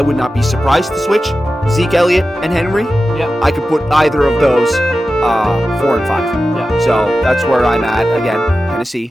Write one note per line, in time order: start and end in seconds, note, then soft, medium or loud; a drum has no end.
0.00 0.21 A#1 medium
0.00 0.15 F3 medium
0.00 0.19 D#4 medium
0.16 0.40 F3 medium
0.16 0.31 A#3 medium
0.16 0.32 D4 medium
0.16 0.32 F4 medium
0.16 darbuka tek medium
0.35 0.68 D2 medium
0.35 0.44 G4 medium
0.35 darbuka dum loud
0.43 0.52 A4 medium
0.43 darbuka tek soft
0.51 0.69 F3 medium
0.51 0.68 A3 medium
0.51 0.68 D4 medium
0.51 0.68 F4 medium
0.51 0.61 G4 medium
0.51 darbuka tek medium
0.59 0.70 A4 medium
0.59 darbuka tek soft
0.68 1.06 F3 medium
0.68 0.85 A3 medium
0.68 0.85 D4 medium
0.68 0.85 F4 medium
0.68 0.90 G4 loud
0.68 darbuka tek medium
0.88 1.00 A1 medium
0.88 1.42 A4 medium
0.88 darbuka tek medium
1.07 1.44 F3 medium
1.07 1.22 A3 medium
1.07 1.23 D4 medium
1.07 1.23 F4 medium
1.07 darbuka tek medium
1.25 1.48 D2 medium
1.25 darbuka tek medium
1.25 darbuka dum medium
1.45 1.68 F3 medium
1.45 1.60 A3 medium
1.45 1.60 D4 medium
1.45 1.60 F4 medium
1.45 darbuka tek medium
1.62 1.95 A#1 medium
1.62 1.84 A4 medium
1.62 darbuka dum loud
1.72 darbuka tek soft
1.80 1.97 F3 medium
1.80 1.95 A#3 medium
1.80 1.95 D4 medium
1.80 1.96 F4 medium
1.80 2.01 G4 medium
1.80 darbuka tek medium
1.98 2.33 F3 medium
1.98 2.12 A#3 medium
1.98 2.12 D4 medium
1.98 2.05 F4 medium
1.98 2.13 F4 medium
1.98 darbuka tek medium
2.04 2.10 G4 medium
2.09 2.19 F4 medium
2.16 2.28 F2 medium
2.16 2.39 G4 medium
2.16 darbuka tek medium
2.34 2.70 F3 medium
2.34 2.49 A#3 medium
2.34 2.50 D4 medium
2.34 2.50 F4 medium
2.34 2.54 F4 medium
2.34 darbuka tek medium
2.53 2.75 A#1 medium
2.53 2.72 G4 medium
2.53 darbuka tek medium
2.53 darbuka dum medium
2.71 2.96 F3 medium
2.71 2.86 A#3 medium
2.71 2.87 D4 medium
2.71 2.87 F4 medium
2.71 2.80 A4 medium
2.71 darbuka tek medium
2.78 2.85 G4 medium
2.83 2.92 A4 medium
2.89 3.22 A#1 medium
2.89 3.44 A#4 loud
2.89 darbuka dum loud
3.00 darbuka tek soft
3.08 3.24 F3 medium
3.08 3.23 A#3 medium
3.08 3.23 D4 medium
3.08 3.23 F4 medium
3.08 darbuka tek medium
3.18 darbuka tek soft
3.25 3.60 F3 medium
3.25 3.39 A#3 medium
3.25 3.40 D4 medium
3.25 3.40 F4 medium
3.25 darbuka tek medium
3.35 darbuka tek soft
3.43 3.55 F2 medium
3.43 3.97 A#4 medium
3.43 darbuka tek medium
3.53 darbuka tek soft
3.61 3.97 F3 medium
3.61 3.76 A#3 medium
3.61 3.76 D4 medium
3.61 3.77 F4 medium
3.61 darbuka tek medium
3.72 darbuka tek soft
3.80 4.02 A#1 medium
3.80 darbuka tek medium
3.80 darbuka dum medium
3.90 darbuka tek soft
3.98 4.23 F3 medium
3.98 4.14 A#3 medium
3.98 4.14 D4 medium
3.98 4.14 F4 medium
3.98 darbuka tek medium
4.08 darbuka tek soft
4.17 4.49 A#1 medium
4.17 4.41 A#4 loud
4.35 4.51 F3 medium
4.35 4.49 A#3 medium
4.35 4.50 D4 medium
4.35 4.50 F4 medium
4.39 4.42 A4 loud
4.39 4.50 A#4 medium
4.48 4.87 F3 medium
4.48 4.55 A4 medium
4.53 4.66 A#3 medium
4.53 4.67 D4 medium
4.53 4.67 F4 medium
4.53 4.70 A#4 loud
4.70 4.92 F2 medium
4.70 4.94 C5 loud
4.89 5.25 F3 medium
4.89 5.04 A#3 medium
4.89 5.04 D4 medium
4.89 5.04 F4 medium
4.89 5.03 A#4 loud
5.03 5.11 A#4 medium
5.08 5.30 A#1 loud
5.08 5.30 A4 loud
5.26 5.60 F3 medium
5.26 5.41 A#3 medium
5.26 5.41 D4 medium
5.26 5.41 F4 medium
5.26 5.48 G4 loud
5.44 5.76 A#1 loud
5.44 5.64 A#4 loud
5.61 5.78 F3 medium
5.61 5.76 A#3 medium
5.61 5.76 D4 medium
5.61 5.77 F4 medium
5.67 5.82 F4 loud
5.79 6.14 F3 medium
5.79 5.93 A#3 medium
5.79 5.93 D4 medium
5.79 5.94 F4 medium
5.79 6.00 A4 loud
5.96 6.18 F2 medium
5.96 6.19 G4 loud
6.15 6.50 F3 medium
6.15 6.30 A#3 medium
6.15 6.30 D4 medium
6.15 6.31 F4 medium
6.15 6.36 F4 loud
6.33 6.55 A#1 loud
6.33 6.53 D#4 loud
6.52 6.87 F3 medium
6.52 6.66 A#3 medium
6.52 6.67 D4 medium
6.52 6.67 F4 medium
6.52 6.71 F4 loud
6.70 7.01 A#1 loud
6.70 6.90 A#4 loud
6.88 7.03 F3 medium
6.88 7.02 A#3 medium
6.88 7.02 D4 medium
6.88 7.03 F4 medium
6.88 7.05 A4 loud
7.05 7.40 F3 medium
7.05 7.19 A#3 medium
7.05 7.19 D4 medium
7.05 7.19 F4 medium
7.05 7.25 A#4 loud
7.21 7.44 F2 loud
7.21 7.45 C5 loud
7.41 7.76 F3 medium
7.41 7.56 A#3 medium
7.41 7.56 D4 medium
7.41 7.56 F4 medium
7.41 7.61 A#4 loud
7.59 7.81 A#1 loud
7.59 7.83 A4 loud
7.77 8.13 F3 medium
7.77 7.92 A#3 medium
7.77 7.92 D4 medium
7.77 7.93 F4 medium
7.81 7.99 G4 loud
7.95 8.26 A#1 medium
7.95 8.18 A#4 loud
8.14 8.30 F3 medium
8.14 8.28 A#3 medium
8.14 8.28 D4 medium
8.14 8.28 F4 medium
8.14 8.34 F4 loud
8.31 8.66 F3 medium
8.31 8.45 A#3 medium
8.31 8.45 D4 medium
8.31 8.45 F4 medium
8.31 8.51 A4 loud
8.47 8.69 F2 medium
8.47 8.71 G4 loud
8.67 8.84 F3 medium
8.67 8.81 A#3 medium
8.67 8.82 D4 medium
8.67 8.82 F4 medium
8.67 8.84 F4 medium